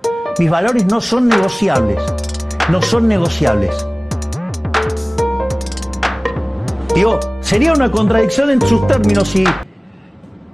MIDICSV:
0, 0, Header, 1, 5, 480
1, 0, Start_track
1, 0, Tempo, 428571
1, 45, Time_signature, 4, 2, 24, 8
1, 10788, End_track
2, 0, Start_track
2, 0, Title_t, "Grand piano"
2, 0, Program_c, 0, 0
2, 46, Note_on_c, 0, 70, 93
2, 268, Note_off_c, 0, 70, 0
2, 285, Note_on_c, 0, 74, 77
2, 1440, Note_off_c, 0, 74, 0
2, 1485, Note_on_c, 0, 70, 80
2, 1936, Note_off_c, 0, 70, 0
2, 1964, Note_on_c, 0, 72, 98
2, 2187, Note_off_c, 0, 72, 0
2, 2203, Note_on_c, 0, 74, 83
2, 3839, Note_off_c, 0, 74, 0
2, 3884, Note_on_c, 0, 72, 104
2, 4107, Note_off_c, 0, 72, 0
2, 4125, Note_on_c, 0, 74, 75
2, 5280, Note_off_c, 0, 74, 0
2, 5324, Note_on_c, 0, 69, 78
2, 5776, Note_off_c, 0, 69, 0
2, 5803, Note_on_c, 0, 70, 112
2, 6027, Note_off_c, 0, 70, 0
2, 6045, Note_on_c, 0, 72, 80
2, 7680, Note_off_c, 0, 72, 0
2, 7724, Note_on_c, 0, 70, 94
2, 7947, Note_off_c, 0, 70, 0
2, 7964, Note_on_c, 0, 74, 78
2, 9119, Note_off_c, 0, 74, 0
2, 9164, Note_on_c, 0, 72, 82
2, 9616, Note_off_c, 0, 72, 0
2, 9644, Note_on_c, 0, 70, 108
2, 9867, Note_off_c, 0, 70, 0
2, 9886, Note_on_c, 0, 72, 72
2, 10788, Note_off_c, 0, 72, 0
2, 10788, End_track
3, 0, Start_track
3, 0, Title_t, "Synth pluck"
3, 0, Program_c, 1, 84
3, 9644, Note_on_c, 1, 43, 95
3, 9868, Note_off_c, 1, 43, 0
3, 9881, Note_on_c, 1, 43, 82
3, 10111, Note_off_c, 1, 43, 0
3, 10125, Note_on_c, 1, 43, 85
3, 10788, Note_off_c, 1, 43, 0
3, 10788, End_track
4, 0, Start_track
4, 0, Title_t, "808-style bass"
4, 0, Program_c, 2, 38
4, 1964, Note_on_c, 2, 38, 114
4, 2310, Note_off_c, 2, 38, 0
4, 2325, Note_on_c, 2, 38, 108
4, 3044, Note_on_c, 2, 45, 100
4, 3061, Note_off_c, 2, 38, 0
4, 3272, Note_off_c, 2, 45, 0
4, 3285, Note_on_c, 2, 38, 102
4, 3525, Note_on_c, 2, 50, 105
4, 3542, Note_off_c, 2, 38, 0
4, 3639, Note_off_c, 2, 50, 0
4, 3644, Note_on_c, 2, 38, 103
4, 4566, Note_off_c, 2, 38, 0
4, 4604, Note_on_c, 2, 38, 109
4, 4845, Note_on_c, 2, 54, 94
4, 4861, Note_off_c, 2, 38, 0
4, 5025, Note_on_c, 2, 38, 97
4, 5042, Note_off_c, 2, 54, 0
4, 5196, Note_off_c, 2, 38, 0
4, 5205, Note_on_c, 2, 38, 100
4, 5435, Note_off_c, 2, 38, 0
4, 5445, Note_on_c, 2, 38, 102
4, 5790, Note_off_c, 2, 38, 0
4, 5804, Note_on_c, 2, 36, 113
4, 6150, Note_off_c, 2, 36, 0
4, 6164, Note_on_c, 2, 36, 104
4, 7086, Note_off_c, 2, 36, 0
4, 7124, Note_on_c, 2, 36, 105
4, 7364, Note_on_c, 2, 48, 100
4, 7381, Note_off_c, 2, 36, 0
4, 7478, Note_off_c, 2, 48, 0
4, 7484, Note_on_c, 2, 36, 105
4, 8406, Note_off_c, 2, 36, 0
4, 8444, Note_on_c, 2, 36, 109
4, 8924, Note_on_c, 2, 48, 98
4, 8941, Note_off_c, 2, 36, 0
4, 9038, Note_off_c, 2, 48, 0
4, 9044, Note_on_c, 2, 36, 100
4, 9159, Note_off_c, 2, 36, 0
4, 9644, Note_on_c, 2, 31, 115
4, 9990, Note_off_c, 2, 31, 0
4, 10004, Note_on_c, 2, 31, 105
4, 10723, Note_on_c, 2, 38, 99
4, 10740, Note_off_c, 2, 31, 0
4, 10788, Note_off_c, 2, 38, 0
4, 10788, End_track
5, 0, Start_track
5, 0, Title_t, "Drums"
5, 44, Note_on_c, 9, 42, 79
5, 156, Note_off_c, 9, 42, 0
5, 404, Note_on_c, 9, 42, 70
5, 516, Note_off_c, 9, 42, 0
5, 765, Note_on_c, 9, 42, 88
5, 877, Note_off_c, 9, 42, 0
5, 886, Note_on_c, 9, 42, 78
5, 998, Note_off_c, 9, 42, 0
5, 1003, Note_on_c, 9, 42, 78
5, 1115, Note_off_c, 9, 42, 0
5, 1244, Note_on_c, 9, 42, 76
5, 1356, Note_off_c, 9, 42, 0
5, 1484, Note_on_c, 9, 39, 108
5, 1484, Note_on_c, 9, 42, 60
5, 1544, Note_off_c, 9, 42, 0
5, 1544, Note_on_c, 9, 42, 54
5, 1596, Note_off_c, 9, 39, 0
5, 1604, Note_off_c, 9, 42, 0
5, 1604, Note_on_c, 9, 42, 44
5, 1664, Note_off_c, 9, 42, 0
5, 1664, Note_on_c, 9, 42, 36
5, 1776, Note_off_c, 9, 42, 0
5, 1964, Note_on_c, 9, 42, 82
5, 2076, Note_off_c, 9, 42, 0
5, 2324, Note_on_c, 9, 42, 71
5, 2436, Note_off_c, 9, 42, 0
5, 2445, Note_on_c, 9, 42, 65
5, 2504, Note_off_c, 9, 42, 0
5, 2504, Note_on_c, 9, 42, 69
5, 2564, Note_off_c, 9, 42, 0
5, 2564, Note_on_c, 9, 42, 66
5, 2624, Note_off_c, 9, 42, 0
5, 2624, Note_on_c, 9, 42, 66
5, 2684, Note_off_c, 9, 42, 0
5, 2684, Note_on_c, 9, 42, 84
5, 2796, Note_off_c, 9, 42, 0
5, 2807, Note_on_c, 9, 42, 79
5, 2919, Note_off_c, 9, 42, 0
5, 2925, Note_on_c, 9, 39, 120
5, 3037, Note_off_c, 9, 39, 0
5, 3164, Note_on_c, 9, 37, 99
5, 3276, Note_off_c, 9, 37, 0
5, 3643, Note_on_c, 9, 42, 83
5, 3755, Note_off_c, 9, 42, 0
5, 3884, Note_on_c, 9, 42, 81
5, 3996, Note_off_c, 9, 42, 0
5, 4245, Note_on_c, 9, 42, 69
5, 4357, Note_off_c, 9, 42, 0
5, 4605, Note_on_c, 9, 42, 85
5, 4717, Note_off_c, 9, 42, 0
5, 4726, Note_on_c, 9, 42, 79
5, 4838, Note_off_c, 9, 42, 0
5, 4844, Note_on_c, 9, 42, 80
5, 4956, Note_off_c, 9, 42, 0
5, 5084, Note_on_c, 9, 42, 76
5, 5196, Note_off_c, 9, 42, 0
5, 5324, Note_on_c, 9, 42, 37
5, 5325, Note_on_c, 9, 39, 104
5, 5404, Note_off_c, 9, 42, 0
5, 5404, Note_on_c, 9, 42, 51
5, 5437, Note_off_c, 9, 39, 0
5, 5485, Note_off_c, 9, 42, 0
5, 5485, Note_on_c, 9, 42, 63
5, 5562, Note_on_c, 9, 46, 60
5, 5597, Note_off_c, 9, 42, 0
5, 5674, Note_off_c, 9, 46, 0
5, 5803, Note_on_c, 9, 42, 83
5, 5915, Note_off_c, 9, 42, 0
5, 6164, Note_on_c, 9, 42, 70
5, 6276, Note_off_c, 9, 42, 0
5, 6283, Note_on_c, 9, 42, 66
5, 6343, Note_off_c, 9, 42, 0
5, 6343, Note_on_c, 9, 42, 69
5, 6403, Note_off_c, 9, 42, 0
5, 6403, Note_on_c, 9, 42, 66
5, 6463, Note_off_c, 9, 42, 0
5, 6463, Note_on_c, 9, 42, 66
5, 6523, Note_off_c, 9, 42, 0
5, 6523, Note_on_c, 9, 42, 90
5, 6635, Note_off_c, 9, 42, 0
5, 6645, Note_on_c, 9, 42, 77
5, 6757, Note_off_c, 9, 42, 0
5, 6763, Note_on_c, 9, 39, 122
5, 6875, Note_off_c, 9, 39, 0
5, 7003, Note_on_c, 9, 37, 94
5, 7115, Note_off_c, 9, 37, 0
5, 7482, Note_on_c, 9, 42, 84
5, 7594, Note_off_c, 9, 42, 0
5, 7723, Note_on_c, 9, 42, 81
5, 7835, Note_off_c, 9, 42, 0
5, 8083, Note_on_c, 9, 42, 73
5, 8195, Note_off_c, 9, 42, 0
5, 8443, Note_on_c, 9, 42, 84
5, 8555, Note_off_c, 9, 42, 0
5, 8565, Note_on_c, 9, 42, 79
5, 8677, Note_off_c, 9, 42, 0
5, 8683, Note_on_c, 9, 42, 80
5, 8795, Note_off_c, 9, 42, 0
5, 8924, Note_on_c, 9, 42, 77
5, 9036, Note_off_c, 9, 42, 0
5, 9643, Note_on_c, 9, 42, 82
5, 9755, Note_off_c, 9, 42, 0
5, 10004, Note_on_c, 9, 42, 69
5, 10116, Note_off_c, 9, 42, 0
5, 10124, Note_on_c, 9, 42, 65
5, 10185, Note_off_c, 9, 42, 0
5, 10185, Note_on_c, 9, 42, 69
5, 10245, Note_off_c, 9, 42, 0
5, 10245, Note_on_c, 9, 42, 68
5, 10304, Note_off_c, 9, 42, 0
5, 10304, Note_on_c, 9, 42, 68
5, 10365, Note_off_c, 9, 42, 0
5, 10365, Note_on_c, 9, 42, 85
5, 10477, Note_off_c, 9, 42, 0
5, 10486, Note_on_c, 9, 42, 78
5, 10598, Note_off_c, 9, 42, 0
5, 10604, Note_on_c, 9, 39, 118
5, 10716, Note_off_c, 9, 39, 0
5, 10788, End_track
0, 0, End_of_file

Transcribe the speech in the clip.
Mis valores no son negociables. No son negociables. Digo, sería una contradicción en sus términos si.